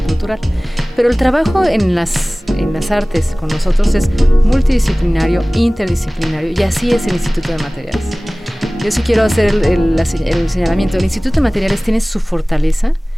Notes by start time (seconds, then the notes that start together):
Already playing: F#3 A#3 C#4 D#4 F4
0.09 kick, closed hi-hat
0.43 A#1, kick, closed hi-hat
0.64 snare
0.77 snare, closed hi-hat
1.11 A#1, closed hi-hat
1.45 G#3 A#3 C#4 F4, kick, closed hi-hat
1.64 closed hi-hat
1.80 kick, closed hi-hat
2.14 snare, closed hi-hat
2.48 F#1 G#3 A#3 C#4 F#4, closed hi-hat
2.82 closed hi-hat
3.01 closed hi-hat
3.15 kick, closed hi-hat
3.50 snare, closed hi-hat
3.70 snare
3.84 A#1 G#3 A#3 C#4 F4, closed hi-hat
4.04 kick
4.18 G#1 A#3 B3 D#4 F#4, kick, closed hi-hat
4.52 kick, closed hi-hat
4.71 closed hi-hat
4.86 snare, closed hi-hat
5.20 A#3 B3 D#4 F4, closed hi-hat
5.40 snare
5.53 kick, closed hi-hat
5.87 D#1, kick, closed hi-hat
6.08 snare
6.22 snare, closed hi-hat
6.56 D#2, snare, closed hi-hat
6.75 snare, closed hi-hat
6.90 G#3 B3 D#4 F4, snare, closed hi-hat
7.09 snare, closed hi-hat
7.24 snare, closed hi-hat
7.43 snare, closed hi-hat
7.58 snare, closed hi-hat
7.92 C#2 G#3 B3 D#4 G#4, snare, closed hi-hat
8.11 snare, closed hi-hat
8.27 snare, closed hi-hat
8.46 snare, closed hi-hat
8.61 G#3 B3 D#4 F4, snare, closed hi-hat
8.80 snare, closed hi-hat
8.95 C#2, snare, closed hi-hat
9.14 G#3 B3 D#4 F4, snare, closed hi-hat
9.30 F2, snare, closed hi-hat
9.49 snare, closed hi-hat
9.63 D#1 F#3 A#3 C#4 F4, kick, closed hi-hat
9.98 kick, closed hi-hat
10.17 closed hi-hat
10.31 snare, closed hi-hat
10.66 F#3 A#3 C#4 D#4, closed hi-hat
10.86 snare
11.00 kick, closed hi-hat
11.34 A#1, kick, closed hi-hat
11.55 snare
11.68 snare, closed hi-hat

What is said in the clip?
cultural. Pero el trabajo en las, en las artes con nosotros es multidisciplinario, interdisciplinario, y así es el Instituto de Materiales. Yo sí quiero hacer el, el- la se- el señalamiento. El Instituto de Materiales tiene su fortaleza